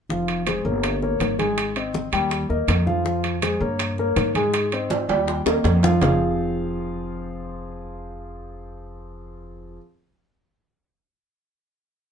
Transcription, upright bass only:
0.09 F1
0.65 G1
1.20 G#1
2.12 D#2
2.49 D#2
2.68 F2
3.60 G2
4.16 G#2
5.09 D#2
5.46 D#2
5.64 F2
6.01 F1

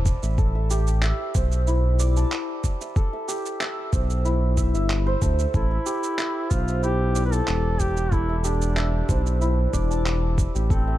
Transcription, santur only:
Already playing: E4 G4 A4 C5 D5 E5 A5
0.23 E5
0.38 A4
0.55 E5
0.71 G4
1.03 E5
1.35 C5
1.67 E4
2.00 D5
2.17 A5
2.81 E5
2.96 A4
3.13 E5
3.28 G4
3.61 E5
3.93 C5
4.25 E4
4.57 E5
4.74 E5
5.07 C5
5.22 A4
5.39 E5
5.54 A4
5.71 E5
5.86 G4
6.19 E5
6.51 C5
6.83 E4
7.15 D5
7.32 A5
7.97 G4
8.12 A4
8.29 E5
8.44 G4
8.76 E5
9.09 C5
9.41 E4
9.73 D5
9.91 A5
10.55 G4
10.70 A4
10.88 E5

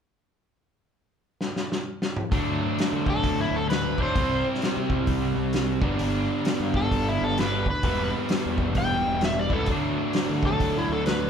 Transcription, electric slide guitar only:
3.10 A4
3.41 E4
3.56 A4
3.70 B4
4.02 C5
6.77 A4
7.09 E4
7.24 A4
7.41 B4
7.70 B4
8.78 G5
9.25 E5
9.39 D5
9.53 A4
10.46 A4
10.78 E4
10.92 A4
11.06 B4

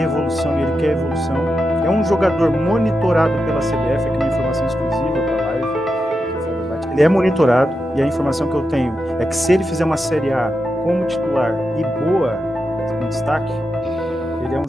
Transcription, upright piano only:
Already playing: E4 B4 E5 G5
0.02 E4
0.15 B4
0.27 E4
0.38 E5
0.51 E4
0.63 B4
0.75 E4
0.87 E5
0.99 E4
1.11 G5
1.23 E4
1.35 B4
1.47 E4
1.58 E5
1.70 E4
1.82 G5
1.93 E4
2.05 B4
2.18 E4
2.29 E5
2.41 E4
2.54 C5
2.65 E4
2.77 E5
2.89 E4
3.02 A5
3.14 E4
3.25 C5
3.37 E4
3.49 E5
3.61 E4
3.73 A5
3.85 E4
3.97 C5
4.09 E4
4.21 E5
4.32 E4
4.44 C5
4.56 E4
4.68 E5
4.80 E4
4.92 A5
5.04 E4
5.15 C5
5.27 E4
5.39 E5
5.51 E5
5.63 D6
5.75 A4
5.87 E5
5.99 E5
6.11 A4
6.23 E4
6.35 B4
6.47 E4
6.59 E5
6.70 E4
6.83 G5
6.95 E4
7.07 B4
7.20 E4
7.31 E5
7.43 E4
7.55 G5
7.66 E4
7.78 B4
7.90 E4
8.02 E5
8.14 E4
8.26 B4
8.38 E4
8.50 E5
8.62 E4
8.73 G5
8.85 E4
8.97 B4
9.09 E4
9.21 E5
9.33 E4
9.44 G5
9.57 E4
9.69 B4
9.81 E4
9.93 E5
10.04 E4
10.17 C5
10.29 E4
10.42 E5
10.53 E4
10.65 A5
10.76 E4
10.89 C5
11.01 E4
11.12 E5
11.23 E4
11.36 A5
11.48 E4
11.59 C5
11.71 E4
11.83 E5
11.96 E4
12.07 C5
12.20 E4
12.32 E5
12.43 E4
12.55 A5
12.67 E4
12.79 C5
12.90 E4
13.01 E5
13.14 E4
13.26 A5
13.38 E4
13.50 C5
13.62 E4
13.74 E5
13.86 E4
13.98 B4
14.10 E4
14.22 E5
14.34 E4
14.45 G5
14.56 E4

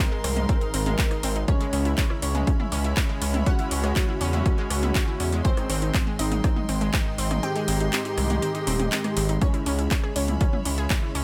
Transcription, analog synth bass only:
0.24 C2
0.74 G#1
1.23 G#1
1.73 C#2
2.22 C#2
2.72 C#2
3.22 C#2
3.71 C#2
4.21 E2
4.70 C#2
5.20 E2
5.69 G#1
6.19 G#1
6.69 G#1
7.18 G#1
7.68 G#1
8.17 C2
8.67 D#1
9.17 G#1
9.66 C#2
10.16 C#2
10.66 C#2
11.15 C#2

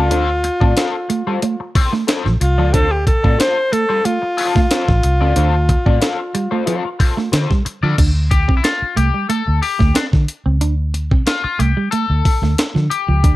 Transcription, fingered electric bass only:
Already playing: C#2
0.11 D2
0.62 A2
2.26 A1
2.41 C2
2.58 C#2
2.74 D2
3.24 A2
4.89 A1
5.04 C2
5.21 C#2
5.37 D2
5.86 A2
7.33 D3
7.66 muted fingered electric bass stroke
7.83 D3
7.99 D2
8.49 C2
8.82 muted fingered electric bass stroke
8.97 C2
9.48 D2
9.81 D2
10.13 D3
10.46 C#2
10.61 D2
11.12 C2
11.44 muted fingered electric bass stroke
11.60 C2
12.10 D2
12.42 D2
12.76 D3
13.09 C#2
13.24 D2

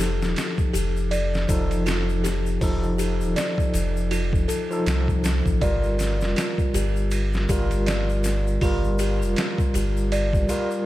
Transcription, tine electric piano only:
Already playing: F3 D#4 A4
1.48 F3 D#4 A4
2.61 F3 D#4 A4
4.70 F3 D#4 A4
5.62 G3 F4 A#4
7.49 G3 F4 A#4
8.62 G3 F4 A#4
10.48 G3 F4 A#4

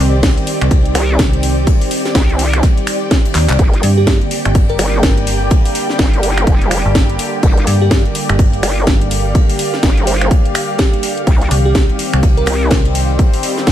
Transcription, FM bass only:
0.00 C2
0.61 C2
1.19 C2
3.35 D#2
3.49 C2
3.83 G2
4.46 G1
5.03 G1
6.85 G1
7.67 G2
8.29 G1
8.87 G1
11.51 C2
12.13 C2
12.71 C2

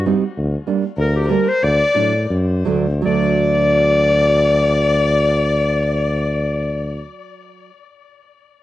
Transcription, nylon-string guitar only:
0.06 G3 C4 D#4
0.67 G3 A#3 D4
1.29 G3 A#3 D4
1.94 F#3 A3 D4
2.65 F#3 A3 D4
3.02 F#3 A3
3.07 D4

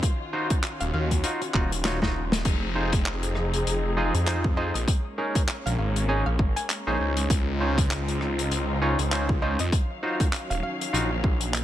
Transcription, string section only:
Already playing: F4
0.03 D#3 C#4 F#4
2.45 F3 C4 D#4 G#4
4.88 G#3 A#3 C#4
7.30 C#3 C4 D#4 F4
9.72 D#3 F#3 C#4 F5

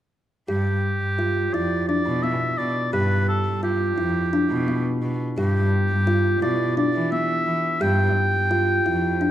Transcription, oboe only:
0.49 G4
1.54 D5
1.88 D5
2.23 E5
2.58 D5
2.93 B4
3.29 A4
3.64 G4
5.38 G4
6.42 D5
6.77 D5
7.12 E5
7.81 G5

